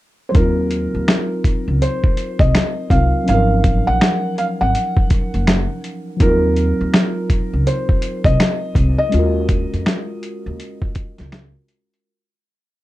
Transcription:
0.29 synth keys F#3, felt piano C5
0.34 upright bass D#2, synth keys C4 D#4, felt piano A#4, kick, closed hi-hat
0.39 synth keys F4 A#4
0.71 closed hi-hat
0.95 upright bass D#2
1.08 finger snap, snare, closed hi-hat
1.44 kick, closed hi-hat
1.68 upright bass C#2
1.82 felt piano C5, closed hi-hat
2.04 kick
2.17 closed hi-hat
2.39 upright bass C2, felt piano D#5, kick, closed hi-hat
2.55 finger snap, snare, closed hi-hat
2.89 upright bass C2, synth keys F#3 C4 D#4 F4, felt piano F5, kick, closed hi-hat
2.94 synth keys A#4
3.24 synth keys F#3 C#4, closed hi-hat
3.29 upright bass G#1, synth keys F3 D#4, felt piano F5
3.34 synth keys A#4
3.64 kick, closed hi-hat
3.87 upright bass A#1, felt piano F#5
4.01 finger snap, snare, closed hi-hat
4.38 felt piano F5, closed hi-hat
4.61 upright bass G#1, felt piano F#5
4.75 closed hi-hat
4.97 kick
5.10 kick, closed hi-hat
5.34 upright bass F#1, closed hi-hat
5.47 finger snap, snare, closed hi-hat
5.84 closed hi-hat
6.17 synth keys F3 C4, kick, closed hi-hat
6.21 upright bass D#2, synth keys F#3 D#4 F4, felt piano A#4
6.27 synth keys A#4
6.56 closed hi-hat
6.81 upright bass D#2
6.94 finger snap, snare, closed hi-hat
7.30 kick, closed hi-hat
7.53 upright bass C#2
7.67 felt piano C5, closed hi-hat
7.89 kick
8.02 closed hi-hat
8.24 upright bass C2, felt piano D#5, kick, closed hi-hat
8.40 finger snap, snare, closed hi-hat
8.75 upright bass C2, kick, closed hi-hat
8.98 felt piano D#5
9.09 synth keys G#3 C#4, closed hi-hat
9.14 upright bass D#2, synth keys F4 F#4
9.19 synth keys A#4
9.49 kick, closed hi-hat
9.73 upright bass F2, closed hi-hat
9.86 finger snap, snare, closed hi-hat
10.23 closed hi-hat
10.46 upright bass D#2
10.60 closed hi-hat
10.82 kick
10.95 kick, closed hi-hat
11.18 upright bass C#2, snare, closed hi-hat
11.32 finger snap, snare, closed hi-hat
11.68 closed hi-hat
11.94 closed hi-hat

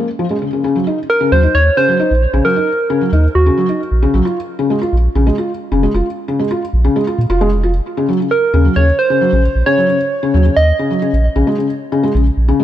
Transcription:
0.19 felt piano F3
0.30 felt piano G#3
0.42 felt piano C#3
0.53 felt piano C#3
0.64 felt piano C#3
0.76 felt piano F#3
0.87 felt piano D#4
1.10 soft synth lead A#4
1.21 felt piano C#3
1.32 sub bass D#2, felt piano F#3, soft synth lead C5
1.43 felt piano D#4
1.55 sub bass D#2, soft synth lead C#5
1.77 felt piano C#3, soft synth lead C5
1.88 felt piano F#3
2.00 felt piano D#4
2.11 sub bass A#1
2.33 sub bass A#1, felt piano C#3
2.45 felt piano F#3, soft synth lead A#4
2.56 felt piano D#4
2.90 felt piano C#3
3.01 felt piano F#3
3.12 sub bass D#2, felt piano D#4
3.35 sub bass D#2, soft synth lead F#4
3.46 felt piano C#3
3.58 felt piano F#3
3.69 felt piano D#4
3.91 sub bass A#1
4.03 felt piano C#3
4.14 sub bass A#1, felt piano F#3
4.25 felt piano F4
4.59 felt piano C#3
4.70 felt piano G#3
4.82 felt piano F4
4.93 sub bass A#1
5.15 sub bass A#1, felt piano C#3
5.27 felt piano G#3
5.38 felt piano F4
5.72 sub bass F1, felt piano C#3
5.83 felt piano G#3
5.94 sub bass F1, felt piano F4
6.28 felt piano C#3
6.39 felt piano G#3
6.51 felt piano F4
6.73 sub bass A#1
6.85 felt piano C#3
6.96 felt piano G#3
7.07 felt piano F4
7.18 sub bass A#2
7.30 sub bass F1, felt piano F4
7.41 felt piano G#3
7.63 felt piano F4
7.97 felt piano C#3
8.09 felt piano F#3
8.20 felt piano C#3
8.31 soft synth lead A#4
8.54 sub bass D#2, felt piano C#3
8.65 felt piano F#3
8.76 sub bass D#2, felt piano C#3, soft synth lead C#5
8.99 soft synth lead C5
9.10 felt piano C#3
9.21 felt piano F#3
9.33 sub bass A#1, felt piano C#3
9.55 sub bass A#1
9.66 felt piano C#3, soft synth lead C#5
9.78 felt piano F#3
9.89 felt piano C#3
10.23 felt piano C#3
10.34 sub bass D#2, felt piano F#3
10.45 felt piano C#3
10.56 sub bass D#2, soft synth lead D#5
10.79 felt piano C#3
10.91 felt piano F#3
11.02 felt piano C#3
11.13 sub bass A#1
11.36 sub bass A#1, felt piano C#3
11.47 felt piano G#3
11.58 felt piano C#3
11.92 felt piano C#3
12.03 felt piano G#3
12.15 sub bass A#1, felt piano C#3
12.37 sub bass A#1
12.48 felt piano C#3
12.60 felt piano G#3

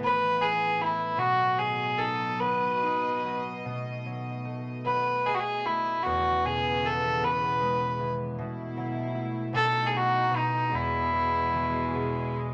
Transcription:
Already playing: string section A2 E3 B3, harp A2 A3
0.00 harp E3, fiddle B4
0.38 harp B3, fiddle G#4
0.78 harp A3, fiddle E4
1.17 harp B2, string section B2 F#3 D#5, fiddle F#4
1.58 harp F#3, fiddle G#4
1.99 harp D#4, fiddle A4
2.40 harp F#3, fiddle B4
2.83 harp D#4
3.25 harp F#3
3.65 harp B2, string section A3
4.06 harp F#3
4.45 harp A3
4.85 harp F#3, fiddle B4
5.26 fiddle G#4, harp D#5
5.34 fiddle F#4
5.40 fiddle G#4
5.66 harp A3, fiddle E4
6.03 string section E2 C#3 B3, harp E2, fiddle F#4
6.45 harp B2, fiddle G#4
6.84 harp E3, fiddle A4
7.22 harp B2, fiddle B4
7.60 harp G#3
7.99 harp E3
8.37 string section B2 A3 E4, harp B2
8.77 harp F#3
9.15 harp E4
9.52 string section B2 D#4, harp B2, fiddle A4
9.87 fiddle G#4
9.92 harp F#3
9.96 fiddle F#4
10.31 harp B2
10.36 fiddle D#4
10.70 string section E2 G#3, harp E2
10.75 fiddle E4
11.13 harp B2
11.54 harp E3
11.95 harp B2
12.36 harp G#3

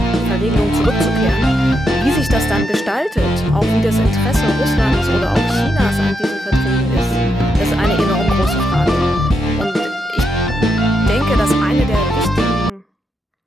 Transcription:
0.00 fingered electric bass A#1, overdriven electric guitar A#2 A#3
0.13 snare, open hi-hat
0.56 fingered electric bass D1, overdriven electric guitar D2 D3, kick, open hi-hat
0.85 fingered electric bass A1, overdriven electric guitar A2 A3, lead electric guitar G5, kick
1.00 snare, open hi-hat
1.29 fingered electric bass G1, overdriven electric guitar G2 G3, lead electric guitar A5, kick
1.43 fingered electric bass C2, overdriven electric guitar C3 C4, lead electric guitar F5, kick, open hi-hat
1.72 fingered electric bass D1, overdriven electric guitar D2, lead electric guitar G5
1.86 fingered electric bass F1, overdriven electric guitar F2 F3, lead electric guitar A5, snare, open hi-hat
2.02 lead electric guitar A5
2.16 fingered electric bass D1, overdriven electric guitar D2
2.30 fingered electric bass D1, overdriven electric guitar D2 D3, kick, open hi-hat
2.73 snare, open hi-hat
3.17 fingered electric bass F1, overdriven electric guitar F2 F3, kick, open hi-hat
3.48 fingered electric bass D1, overdriven electric guitar D2
3.61 fingered electric bass A1, overdriven electric guitar A2 A3, snare, open hi-hat
4.05 fingered electric bass G1, overdriven electric guitar G2 G3, kick, open hi-hat
4.34 fingered electric bass D2, overdriven electric guitar D3 D4, lead electric guitar G5, kick, snare
4.48 snare, open hi-hat
4.78 fingered electric bass C2, overdriven electric guitar C3 C4, lead electric guitar A5, kick
4.92 fingered electric bass F1, overdriven electric guitar F2 F3, lead electric guitar F5, kick, open hi-hat
5.20 fingered electric bass G1, overdriven electric guitar G2, lead electric guitar G5
5.35 fingered electric bass A#1, overdriven electric guitar A#2 A#3, lead electric guitar A5, snare, open hi-hat
5.50 lead electric guitar G5
5.65 fingered electric bass G1, overdriven electric guitar G2
5.79 fingered electric bass G1, overdriven electric guitar G2 G3, kick, open hi-hat
6.23 snare, open hi-hat
6.52 fingered electric bass C2, overdriven electric guitar C3 C4, kick
6.67 open hi-hat
6.97 fingered electric bass A#1, overdriven electric guitar A#2 A#3, kick
7.11 snare
7.25 high tom
7.40 mid tom
7.48 floor tom
7.55 fingered electric bass D1, overdriven electric guitar D2 D3, kick, open hi-hat, crash
7.84 fingered electric bass A1, overdriven electric guitar A2 A3, lead electric guitar F5, kick, snare
7.98 lead electric guitar D5, snare, open hi-hat
8.15 lead electric guitar F5
8.28 fingered electric bass G1, overdriven electric guitar G2 G3, lead electric guitar D5, kick
8.42 fingered electric bass C2, overdriven electric guitar C3 C4, lead electric guitar F5, kick, open hi-hat
8.60 lead electric guitar D5
8.71 fingered electric bass D1, overdriven electric guitar D2, lead electric guitar F5
8.86 fingered electric bass F1, overdriven electric guitar F2 F3, lead electric guitar D5, snare, open hi-hat
9.03 lead electric guitar D5
9.16 fingered electric bass D1, overdriven electric guitar D2
9.31 fingered electric bass D1, overdriven electric guitar D2 D3, kick, open hi-hat
9.61 lead electric guitar F5
9.75 lead electric guitar F5, snare, open hi-hat
10.19 fingered electric bass F1, overdriven electric guitar F2 F3, lead electric guitar G5, kick, open hi-hat
10.48 fingered electric bass D1, overdriven electric guitar D2, lead electric guitar A5
10.62 fingered electric bass A1, overdriven electric guitar A2 A3, snare, open hi-hat
10.78 lead electric guitar F5
11.06 fingered electric bass G1, overdriven electric guitar G2 G3, kick, open hi-hat
11.22 lead electric guitar D5
11.36 fingered electric bass D2, overdriven electric guitar D3 D4, kick, snare
11.50 snare, open hi-hat
11.80 fingered electric bass C2, overdriven electric guitar C3 C4, kick
11.94 fingered electric bass F1, overdriven electric guitar F2 F3, lead electric guitar C5, kick, open hi-hat
12.10 lead electric guitar A4
12.24 fingered electric bass G1, overdriven electric guitar G2, lead electric guitar C5
12.37 fingered electric bass A#1, overdriven electric guitar A#2 A#3, lead electric guitar D5, snare, open hi-hat

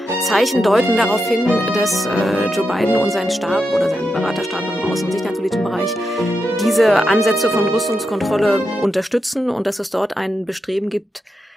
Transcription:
0.07 nylon-string guitar F#3 C#4 F#4 A#4, violin section A#5
0.31 nylon-string guitar C#4 F#4 A#4
0.54 nylon-string guitar F#3 C#4 F#4 A#4
0.77 nylon-string guitar F#3 C#4 F#4 A#4, violin section F5
1.01 nylon-string guitar F#3 C#4 F#4 A#4
1.25 nylon-string guitar C#4 F#4 A#4
1.45 nylon-string guitar B2 D#3 F#3 B3 D#4 B4, violin section D#5
1.67 nylon-string guitar F#3 B3 D#4 B4
1.91 nylon-string guitar F#3 B3 D#4 B4
2.12 nylon-string guitar B2 D#3 F#3 B3 D#4 B4
2.16 violin section D#5
2.20 violin section C#5
2.32 violin section D#5
2.37 nylon-string guitar F#3 B3 D#4 B4
2.57 nylon-string guitar F#3 B3 D#4 B4
2.79 nylon-string guitar C#3 G#3 C#4 F4 C#5
2.84 violin section F5
3.04 nylon-string guitar C#4 F4 C#5
3.25 nylon-string guitar G#3 C#4 F4 C#5
3.47 nylon-string guitar C#3 G#3 C#4 F4 C#5, violin section C#5
3.70 nylon-string guitar G#3 C#4 F4 C#5
3.94 nylon-string guitar C#4 F4 C#5, violin section B4
4.14 nylon-string guitar D#3 F#3 D#4 F#4 A#4, violin section A#4
4.38 nylon-string guitar D#4 F#4 A#4
4.60 nylon-string guitar F#3 D#4 F#4 A#4
4.83 nylon-string guitar D#3 F#3 D#4 F#4 A#4
5.07 nylon-string guitar F#3 D#4 F#4 A#4
5.28 nylon-string guitar D#4 F#4 A#4
5.51 nylon-string guitar A#2 F3 A#3 D4 F4 A#4
5.73 nylon-string guitar A#3 D4 F4 A#4
5.78 violin section D5
5.95 nylon-string guitar A#3 D4 F4 A#4, violin section D5
6.18 nylon-string guitar A#2 F3 A#3 D4 F4 A#4, violin section A#4
6.41 nylon-string guitar A#3 D4 F4 A#4, violin section B4
6.63 nylon-string guitar A#3 D4 F4 A#4, violin section D5
6.87 nylon-string guitar D#3 A#3 D#4 G4 A#4, violin section D#5
7.09 nylon-string guitar D#4 G4 A#4
7.31 nylon-string guitar A#3 D#4 G4 A#4
7.53 nylon-string guitar D#3 A#3 D#4 G4 A#4
7.76 nylon-string guitar A#3 D#4 G4 A#4
7.99 nylon-string guitar D#4 G4 A#4
8.20 nylon-string guitar G#2 D#3 G#3 C4 D#4 G#4
8.44 nylon-string guitar G#3 C4 D#4 G#4, violin section C5
8.65 nylon-string guitar G#3 C4 D#4 G#4, violin section C5

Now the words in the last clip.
Zeichen deuten darauf hin, dass äh, Joe Biden und sein Stab oder sein Beraterstab im Außen- und Sicherheitspolitischen Bereich diese Ansätze von Rüstungskontrolle unterstützen und dass es dort ein Bestreben gibt,